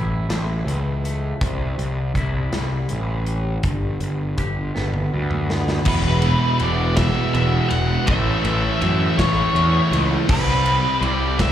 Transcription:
Already playing: A1 A2 E3 E4
0.29 A1 A3, snare, closed hi-hat
0.66 C#2 E3, closed hi-hat
1.05 A3, closed hi-hat
1.41 C2 C3, kick, closed hi-hat
1.78 C2, closed hi-hat
2.15 C2 E4, kick, closed hi-hat
2.52 C2 G3, snare, closed hi-hat
2.89 A1 E3, closed hi-hat
3.27 G3, closed hi-hat
3.63 G1 G2, kick, closed hi-hat
4.01 G1, closed hi-hat
4.38 G1 G4, kick, closed hi-hat
4.75 G1 B3, snare
4.94 high tom
5.13 D2 G3
5.31 mid tom
5.50 B3, snare
5.68 snare
5.85 E1 E2 B2 E3 G#3 E4 B4, kick, crash
6.22 E2 B2 E3, ride
6.60 E1 E2 B2 E3 D5, ride
6.97 E2 B2 E3 E5, kick, snare, ride
7.34 E1 E2 B2 E3 E5, ride
7.65 E5 F#5
7.71 E1, ride
8.06 A1 A2 E3 A3 C#4 C#5 E5, kick, ride
8.44 A1 A2 E3 A3, ride
8.81 F#2 A2 E3 A3 E5, ride
9.18 A1 A2 E3 A3 C#5, kick, snare, ride
9.54 E2 A2 E3 A3, ride
9.91 C#2, ride
10.28 C2 C3 G3 C4 B4, kick, crash
10.66 C3 G3 C4, ride
11.00 C2 C3 G3 C4 D5, ride
11.39 C3 G3 C4 E5, kick, snare, ride

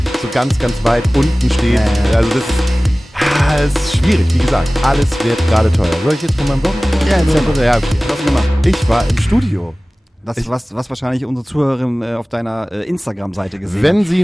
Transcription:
0.06 snare
0.14 snare, ride
0.32 ride
0.42 ride
0.50 D1, kick, ride
0.60 snare
0.69 ride
0.86 snare, ride
1.05 B1, kick, ride
1.14 snare
1.23 ride
1.41 ride
1.51 C2, snare
1.59 snare, ride
1.77 ride
1.87 snare
1.95 ride
2.05 snare
2.13 C2, kick, ride
2.23 snare
2.31 snare, ride
2.41 snare
2.49 B1, snare, ride
2.59 snare
2.67 ride
2.85 kick, ride
3.21 snare, ride
3.26 snare, ride
3.31 snare, ride
3.35 snare, ride
3.40 G1, kick, ride
3.49 snare
3.58 ride
3.76 snare, ride
3.94 E2, kick, ride
4.03 snare
4.12 ride
4.30 ride
4.40 F1, snare
4.48 snare, ride
4.66 ride
4.76 snare
4.84 ride
4.94 snare
5.02 F1, kick, ride
5.12 snare
5.20 snare, ride
5.30 snare
5.38 E2, snare, ride
5.48 snare
5.56 ride
5.74 kick, ride
5.84 snare
5.92 snare, ride
6.10 ride
6.20 ride
6.29 E1, kick, ride
6.38 snare
6.47 ride
6.65 snare, ride
6.83 C#2, snare, ride
6.93 snare, ride
7.01 snare, ride
7.11 snare, ride
7.19 ride
7.29 D1, snare
7.37 snare, ride
7.55 ride
7.73 ride
7.83 snare
7.91 D1, kick, ride
8.01 snare
8.09 snare, ride
8.19 snare
8.27 C#2, snare, ride
8.37 snare, ride
8.64 kick, ride
8.73 snare, ride
8.82 kick, ride
8.92 snare
9.00 F#1, ride
9.10 kick, ride
9.18 A1, kick, clap, floor tom

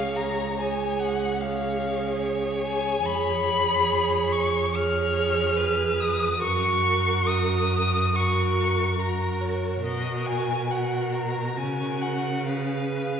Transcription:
Already playing: C#2 G#4 C#5 F5
0.16 A#5
0.57 G#4 C#5 G#5
1.00 F#5
1.40 G#4 C#5 F5
2.65 G#5
3.04 F2 G#4 C#5 B5
4.32 C#6
4.72 G#4 C#5 F6
5.57 B4
6.00 D#6
6.40 F#2 F#4 A#4 C#6
7.27 D#6
8.14 F#4 A#4 C#6
8.99 F#4 A#4 A#5
9.41 C#5
9.83 B2 F#4 A#4 D#5
10.26 G#5
10.70 F#4 A#4 F#5
11.14 A#5
11.57 C#3 F#4 A#4 G#5
12.01 F#5
12.45 G#4 B4 F5
12.95 F5

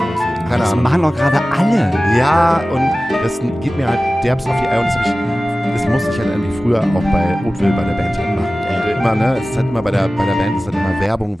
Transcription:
Already playing: A1 C#3 A3 B3 F4 E5 F5
0.00 B5
0.19 A5
0.35 E2
0.54 F#2 F#3 C#4 D#4 A#4
0.74 F#2
1.17 D5
1.33 C#2 C#3 C#4 D#4 A#4
1.38 D#5
1.56 F5
1.76 F#5
1.92 F#2 A3 D#4 G4 G#5
2.11 F2 F3 A5
2.30 F2
2.35 C5
2.50 A3 D#4 G4
2.56 D#5
2.74 G5
2.89 C2 C3
2.94 A5
3.09 A3 D#4 G4 D#5
3.48 F2
3.67 F2 F3 A3 E4 G4
3.87 A3 E4 G4 G5
4.26 C2
4.46 C2 C3 A3 G4 F5 A5
4.85 F2
5.05 G#3 D4
5.24 A#1 A#2 F5
5.63 G#3 B3 D4
5.83 F2 D5
6.02 F2 F3
6.22 G#3 B3 D4
6.42 F2
6.80 D#2 D#3 G3 C4 D4
7.00 G3 C4 D4
7.05 G5
7.20 A#5
7.40 A#1
7.59 A#1 A#2 G3 C4 D4
7.63 F5
7.98 A#1
8.17 A3 D#4 G4
8.37 F2 F3
8.42 F5
8.76 A3 D#4 G4
8.95 C2
9.00 G5
9.15 C2 C3
9.35 A3 D#4 G4
9.54 C2
9.93 A#1 A#2 F3 A3 D4
10.17 A#5
10.33 F3 A3 D4
10.52 F2
10.72 F2 F3 A3 D4 A5

